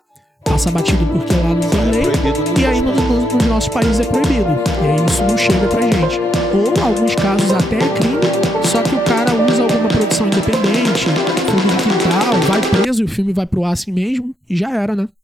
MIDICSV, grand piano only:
0, 0, Header, 1, 2, 480
1, 0, Start_track
1, 0, Key_signature, -1, "minor"
1, 0, Tempo, 419580
1, 530, Time_signature, 4, 2, 24, 8
1, 14702, End_track
2, 0, Start_track
2, 0, Title_t, "Grand piano"
2, 0, Program_c, 0, 0
2, 529, Note_on_c, 0, 69, 91
2, 625, Note_off_c, 0, 69, 0
2, 657, Note_on_c, 0, 62, 60
2, 743, Note_off_c, 0, 62, 0
2, 772, Note_on_c, 0, 62, 58
2, 866, Note_off_c, 0, 62, 0
2, 896, Note_on_c, 0, 67, 86
2, 982, Note_off_c, 0, 67, 0
2, 1010, Note_on_c, 0, 62, 55
2, 1106, Note_off_c, 0, 62, 0
2, 1135, Note_on_c, 0, 62, 59
2, 1222, Note_off_c, 0, 62, 0
2, 1249, Note_on_c, 0, 64, 85
2, 1345, Note_off_c, 0, 64, 0
2, 1376, Note_on_c, 0, 62, 60
2, 1463, Note_off_c, 0, 62, 0
2, 1491, Note_on_c, 0, 62, 60
2, 1586, Note_off_c, 0, 62, 0
2, 1615, Note_on_c, 0, 64, 84
2, 1702, Note_off_c, 0, 64, 0
2, 1731, Note_on_c, 0, 62, 61
2, 1826, Note_off_c, 0, 62, 0
2, 1856, Note_on_c, 0, 62, 59
2, 1943, Note_off_c, 0, 62, 0
2, 1971, Note_on_c, 0, 62, 59
2, 2066, Note_off_c, 0, 62, 0
2, 2094, Note_on_c, 0, 64, 86
2, 2182, Note_off_c, 0, 64, 0
2, 2211, Note_on_c, 0, 62, 61
2, 2306, Note_off_c, 0, 62, 0
2, 2335, Note_on_c, 0, 62, 58
2, 2422, Note_off_c, 0, 62, 0
2, 2449, Note_on_c, 0, 62, 57
2, 2545, Note_off_c, 0, 62, 0
2, 2574, Note_on_c, 0, 69, 91
2, 2662, Note_off_c, 0, 69, 0
2, 2687, Note_on_c, 0, 62, 61
2, 2784, Note_off_c, 0, 62, 0
2, 2813, Note_on_c, 0, 62, 59
2, 2901, Note_off_c, 0, 62, 0
2, 2929, Note_on_c, 0, 62, 56
2, 3025, Note_off_c, 0, 62, 0
2, 3053, Note_on_c, 0, 69, 91
2, 3141, Note_off_c, 0, 69, 0
2, 3167, Note_on_c, 0, 62, 59
2, 3264, Note_off_c, 0, 62, 0
2, 3293, Note_on_c, 0, 62, 62
2, 3381, Note_off_c, 0, 62, 0
2, 3408, Note_on_c, 0, 69, 90
2, 4277, Note_off_c, 0, 69, 0
2, 4369, Note_on_c, 0, 70, 90
2, 4465, Note_off_c, 0, 70, 0
2, 4495, Note_on_c, 0, 58, 62
2, 4582, Note_off_c, 0, 58, 0
2, 4610, Note_on_c, 0, 58, 62
2, 4706, Note_off_c, 0, 58, 0
2, 4735, Note_on_c, 0, 69, 89
2, 4822, Note_off_c, 0, 69, 0
2, 4850, Note_on_c, 0, 58, 58
2, 4946, Note_off_c, 0, 58, 0
2, 4975, Note_on_c, 0, 58, 59
2, 5062, Note_off_c, 0, 58, 0
2, 5091, Note_on_c, 0, 65, 91
2, 5186, Note_off_c, 0, 65, 0
2, 5216, Note_on_c, 0, 58, 64
2, 5303, Note_off_c, 0, 58, 0
2, 5333, Note_on_c, 0, 58, 60
2, 5427, Note_off_c, 0, 58, 0
2, 5455, Note_on_c, 0, 67, 88
2, 5542, Note_off_c, 0, 67, 0
2, 5571, Note_on_c, 0, 58, 62
2, 5666, Note_off_c, 0, 58, 0
2, 5696, Note_on_c, 0, 58, 61
2, 5782, Note_off_c, 0, 58, 0
2, 5810, Note_on_c, 0, 58, 59
2, 5906, Note_off_c, 0, 58, 0
2, 5936, Note_on_c, 0, 65, 86
2, 6023, Note_off_c, 0, 65, 0
2, 6050, Note_on_c, 0, 58, 60
2, 6145, Note_off_c, 0, 58, 0
2, 6176, Note_on_c, 0, 58, 60
2, 6263, Note_off_c, 0, 58, 0
2, 6290, Note_on_c, 0, 58, 60
2, 6385, Note_off_c, 0, 58, 0
2, 6415, Note_on_c, 0, 70, 92
2, 6502, Note_off_c, 0, 70, 0
2, 6532, Note_on_c, 0, 58, 60
2, 6626, Note_off_c, 0, 58, 0
2, 6655, Note_on_c, 0, 58, 61
2, 6742, Note_off_c, 0, 58, 0
2, 6770, Note_on_c, 0, 58, 60
2, 6865, Note_off_c, 0, 58, 0
2, 6894, Note_on_c, 0, 72, 90
2, 6982, Note_off_c, 0, 72, 0
2, 7009, Note_on_c, 0, 58, 60
2, 7105, Note_off_c, 0, 58, 0
2, 7136, Note_on_c, 0, 58, 63
2, 7223, Note_off_c, 0, 58, 0
2, 7250, Note_on_c, 0, 74, 87
2, 8118, Note_off_c, 0, 74, 0
2, 8210, Note_on_c, 0, 74, 95
2, 8306, Note_off_c, 0, 74, 0
2, 8336, Note_on_c, 0, 67, 62
2, 8423, Note_off_c, 0, 67, 0
2, 8451, Note_on_c, 0, 67, 61
2, 8546, Note_off_c, 0, 67, 0
2, 8575, Note_on_c, 0, 72, 89
2, 8662, Note_off_c, 0, 72, 0
2, 8690, Note_on_c, 0, 67, 61
2, 8785, Note_off_c, 0, 67, 0
2, 8816, Note_on_c, 0, 67, 60
2, 8903, Note_off_c, 0, 67, 0
2, 8931, Note_on_c, 0, 69, 89
2, 9026, Note_off_c, 0, 69, 0
2, 9056, Note_on_c, 0, 67, 63
2, 9143, Note_off_c, 0, 67, 0
2, 9172, Note_on_c, 0, 67, 61
2, 9266, Note_off_c, 0, 67, 0
2, 9298, Note_on_c, 0, 70, 87
2, 9383, Note_off_c, 0, 70, 0
2, 9412, Note_on_c, 0, 67, 62
2, 9507, Note_off_c, 0, 67, 0
2, 9537, Note_on_c, 0, 67, 65
2, 9623, Note_off_c, 0, 67, 0
2, 9651, Note_on_c, 0, 67, 60
2, 9746, Note_off_c, 0, 67, 0
2, 9775, Note_on_c, 0, 69, 92
2, 9862, Note_off_c, 0, 69, 0
2, 9891, Note_on_c, 0, 67, 63
2, 9986, Note_off_c, 0, 67, 0
2, 10017, Note_on_c, 0, 67, 63
2, 10103, Note_off_c, 0, 67, 0
2, 10131, Note_on_c, 0, 67, 62
2, 10226, Note_off_c, 0, 67, 0
2, 10256, Note_on_c, 0, 74, 95
2, 10343, Note_off_c, 0, 74, 0
2, 10369, Note_on_c, 0, 67, 63
2, 10465, Note_off_c, 0, 67, 0
2, 10497, Note_on_c, 0, 67, 64
2, 10583, Note_off_c, 0, 67, 0
2, 10612, Note_on_c, 0, 67, 58
2, 10706, Note_off_c, 0, 67, 0
2, 10736, Note_on_c, 0, 74, 94
2, 10823, Note_off_c, 0, 74, 0
2, 10850, Note_on_c, 0, 67, 61
2, 10946, Note_off_c, 0, 67, 0
2, 10976, Note_on_c, 0, 67, 63
2, 11063, Note_off_c, 0, 67, 0
2, 11089, Note_on_c, 0, 74, 93
2, 11958, Note_off_c, 0, 74, 0
2, 12051, Note_on_c, 0, 72, 96
2, 12146, Note_off_c, 0, 72, 0
2, 12176, Note_on_c, 0, 60, 66
2, 12263, Note_off_c, 0, 60, 0
2, 12289, Note_on_c, 0, 60, 64
2, 12385, Note_off_c, 0, 60, 0
2, 12415, Note_on_c, 0, 70, 94
2, 12502, Note_off_c, 0, 70, 0
2, 12529, Note_on_c, 0, 60, 63
2, 12625, Note_off_c, 0, 60, 0
2, 12653, Note_on_c, 0, 60, 66
2, 12741, Note_off_c, 0, 60, 0
2, 12768, Note_on_c, 0, 67, 93
2, 12865, Note_off_c, 0, 67, 0
2, 12895, Note_on_c, 0, 60, 63
2, 12982, Note_off_c, 0, 60, 0
2, 13008, Note_on_c, 0, 60, 64
2, 13105, Note_off_c, 0, 60, 0
2, 13133, Note_on_c, 0, 69, 90
2, 13221, Note_off_c, 0, 69, 0
2, 13247, Note_on_c, 0, 60, 67
2, 13344, Note_off_c, 0, 60, 0
2, 13372, Note_on_c, 0, 60, 64
2, 13461, Note_off_c, 0, 60, 0
2, 13487, Note_on_c, 0, 60, 63
2, 13584, Note_off_c, 0, 60, 0
2, 13614, Note_on_c, 0, 67, 93
2, 13702, Note_off_c, 0, 67, 0
2, 13728, Note_on_c, 0, 60, 67
2, 13824, Note_off_c, 0, 60, 0
2, 13853, Note_on_c, 0, 60, 64
2, 13941, Note_off_c, 0, 60, 0
2, 13969, Note_on_c, 0, 60, 66
2, 14065, Note_off_c, 0, 60, 0
2, 14095, Note_on_c, 0, 69, 98
2, 14182, Note_off_c, 0, 69, 0
2, 14210, Note_on_c, 0, 60, 68
2, 14306, Note_off_c, 0, 60, 0
2, 14336, Note_on_c, 0, 60, 65
2, 14423, Note_off_c, 0, 60, 0
2, 14451, Note_on_c, 0, 60, 62
2, 14546, Note_off_c, 0, 60, 0
2, 14577, Note_on_c, 0, 70, 98
2, 14663, Note_off_c, 0, 70, 0
2, 14702, End_track
0, 0, End_of_file